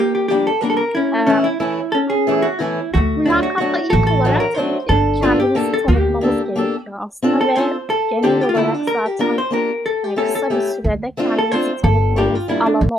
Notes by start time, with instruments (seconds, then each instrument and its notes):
Already playing: hollow-body jazz guitar G4
0.00 hollow-body jazz guitar A#3
0.15 hollow-body jazz guitar G4
0.28 steel-string acoustic guitar F3 G3 A#3 D4, hollow-body jazz guitar G4
0.47 hollow-body jazz guitar A4
0.61 steel-string acoustic guitar F3 G3 A#3 D4, hollow-body jazz guitar A#4
0.70 hollow-body jazz guitar A4
0.77 hollow-body jazz guitar A#4
0.95 hollow-body jazz guitar C#4 E4
1.27 steel-string acoustic guitar E3 A3 C#4 E4, hollow-body jazz guitar C#4
1.44 hollow-body jazz guitar E4
1.60 steel-string acoustic guitar E3 A3 C#4 E4, hollow-body jazz guitar E4
1.92 hollow-body jazz guitar C#4 A4
2.10 hollow-body jazz guitar G#4
2.27 steel-string acoustic guitar E3 A3 C#4 E4
2.42 hollow-body jazz guitar F#4
2.59 steel-string acoustic guitar E3 A3 C#4 E4, hollow-body jazz guitar E4
2.94 upright bass D2, hollow-body jazz guitar A3 F#4
3.26 steel-string acoustic guitar F#3 A3 D4, hollow-body jazz guitar D4
3.30 steel-string acoustic guitar F#4
3.43 hollow-body jazz guitar F#4
3.58 steel-string acoustic guitar F#3 A3 D4 F#4, hollow-body jazz guitar F#4
3.90 upright bass A1, hollow-body jazz guitar F#4 A4
4.07 hollow-body jazz guitar A4
4.25 steel-string acoustic guitar F#3 A3 D4 F#4
4.40 hollow-body jazz guitar A#4
4.54 steel-string acoustic guitar F#3 A3, hollow-body jazz guitar C5
4.59 steel-string acoustic guitar D4 F#4
4.89 upright bass G1, hollow-body jazz guitar D4 A4
5.22 steel-string acoustic guitar A#3 D4 G4 A4, hollow-body jazz guitar F4
5.40 hollow-body jazz guitar G4
5.55 steel-string acoustic guitar A#3 D4 G4 A4, hollow-body jazz guitar A4
5.74 hollow-body jazz guitar A4
5.88 upright bass D2, hollow-body jazz guitar A#3 G4
6.21 steel-string acoustic guitar A#3 D4 G4 A4
6.56 steel-string acoustic guitar A#3 D4 G4 A4
7.22 steel-string acoustic guitar C4 D4 F4 A4
7.41 hollow-body jazz guitar A4
7.55 steel-string acoustic guitar C4 D4 F4 A4, hollow-body jazz guitar C5
7.90 hollow-body jazz guitar A4
8.23 steel-string acoustic guitar D3 A#3 D4 F4 A4, hollow-body jazz guitar G4
8.41 hollow-body jazz guitar F4 G4
8.49 hollow-body jazz guitar F4
8.55 steel-string acoustic guitar D3 A#3 D4 F4 A4, hollow-body jazz guitar E4
8.74 hollow-body jazz guitar D4
8.87 hollow-body jazz guitar A#4
9.06 hollow-body jazz guitar G4
9.19 steel-string acoustic guitar A#3 D4 F4 G4, hollow-body jazz guitar A#4
9.38 hollow-body jazz guitar C5
9.51 steel-string acoustic guitar A#3 D4 F4 G4, hollow-body jazz guitar A#4
9.86 hollow-body jazz guitar A4
10.04 hollow-body jazz guitar G4
10.16 steel-string acoustic guitar A3 C#4 E4 G4, hollow-body jazz guitar A4
10.35 hollow-body jazz guitar A4
10.50 steel-string acoustic guitar A3 C#4 E4 G4, hollow-body jazz guitar G4
10.84 upright bass D2
11.17 steel-string acoustic guitar A3 C4 D4 F4
11.38 hollow-body jazz guitar A4
11.52 steel-string acoustic guitar A3 C4 D4 F4, hollow-body jazz guitar C5
11.84 upright bass G1, hollow-body jazz guitar A4
12.16 steel-string acoustic guitar G3 A#3 D4 F4, hollow-body jazz guitar G4
12.35 hollow-body jazz guitar F4
12.48 steel-string acoustic guitar G3 A#3 D4 F4, hollow-body jazz guitar E4
12.66 hollow-body jazz guitar D4
12.81 upright bass A1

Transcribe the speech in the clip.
bu. E, hı hı. Mülakatta ilk olarak tabii ki kendinizi tanıtmanız gerekiyor aslında ve genel olarak zaten e, kısa bir sürede kendinizi tanıtmanız, alanı